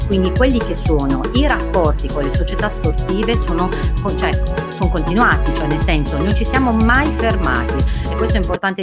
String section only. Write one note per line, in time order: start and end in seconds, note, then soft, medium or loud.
0.00 1.31 F#3 medium
0.00 1.31 A3 medium
0.00 1.31 C#4 medium
0.00 1.31 G#5 medium
1.35 3.31 A3 medium
1.35 3.32 C#4 medium
1.35 5.28 F#4 medium
3.33 5.30 E3 medium
3.33 5.30 B3 medium
3.33 8.56 G#5 medium
5.32 8.56 F#3 medium
5.32 8.56 A3 medium
5.32 8.56 C#4 medium